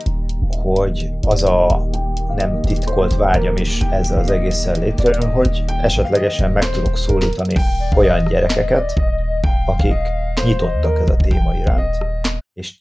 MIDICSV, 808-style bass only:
0, 0, Header, 1, 2, 480
1, 0, Start_track
1, 0, Key_signature, -3, "major"
1, 0, Tempo, 468750
1, 62, Time_signature, 4, 2, 24, 8
1, 12713, End_track
2, 0, Start_track
2, 0, Title_t, "808-style bass"
2, 0, Program_c, 0, 38
2, 63, Note_on_c, 0, 27, 112
2, 415, Note_off_c, 0, 27, 0
2, 430, Note_on_c, 0, 27, 98
2, 1230, Note_off_c, 0, 27, 0
2, 1263, Note_on_c, 0, 27, 101
2, 1723, Note_off_c, 0, 27, 0
2, 1742, Note_on_c, 0, 27, 105
2, 2664, Note_off_c, 0, 27, 0
2, 2702, Note_on_c, 0, 27, 102
2, 3163, Note_off_c, 0, 27, 0
2, 3182, Note_on_c, 0, 27, 101
2, 3413, Note_off_c, 0, 27, 0
2, 3422, Note_on_c, 0, 27, 106
2, 3883, Note_off_c, 0, 27, 0
2, 3902, Note_on_c, 0, 27, 113
2, 4255, Note_off_c, 0, 27, 0
2, 4269, Note_on_c, 0, 27, 101
2, 5069, Note_off_c, 0, 27, 0
2, 5102, Note_on_c, 0, 27, 99
2, 5563, Note_off_c, 0, 27, 0
2, 5582, Note_on_c, 0, 27, 107
2, 6062, Note_on_c, 0, 34, 94
2, 6078, Note_off_c, 0, 27, 0
2, 6183, Note_off_c, 0, 34, 0
2, 6543, Note_on_c, 0, 27, 101
2, 7004, Note_off_c, 0, 27, 0
2, 7023, Note_on_c, 0, 27, 102
2, 7253, Note_off_c, 0, 27, 0
2, 7263, Note_on_c, 0, 27, 106
2, 7493, Note_off_c, 0, 27, 0
2, 7743, Note_on_c, 0, 27, 110
2, 8095, Note_off_c, 0, 27, 0
2, 8110, Note_on_c, 0, 27, 104
2, 9142, Note_off_c, 0, 27, 0
2, 9183, Note_on_c, 0, 27, 109
2, 9644, Note_off_c, 0, 27, 0
2, 9663, Note_on_c, 0, 27, 110
2, 10015, Note_off_c, 0, 27, 0
2, 10030, Note_on_c, 0, 27, 107
2, 10989, Note_on_c, 0, 39, 99
2, 11005, Note_off_c, 0, 27, 0
2, 11325, Note_off_c, 0, 39, 0
2, 11343, Note_on_c, 0, 27, 104
2, 11463, Note_off_c, 0, 27, 0
2, 11469, Note_on_c, 0, 27, 97
2, 11578, Note_off_c, 0, 27, 0
2, 11582, Note_on_c, 0, 27, 109
2, 11935, Note_off_c, 0, 27, 0
2, 11950, Note_on_c, 0, 27, 100
2, 12713, Note_off_c, 0, 27, 0
2, 12713, End_track
0, 0, End_of_file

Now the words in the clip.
hogy az a nem titkolt vágyam is ezzel az egésszel létrejön, hogy esetlegesen meg tudok szólítani olyan gyerekeket, akik nyitottak ez a téma iránt, és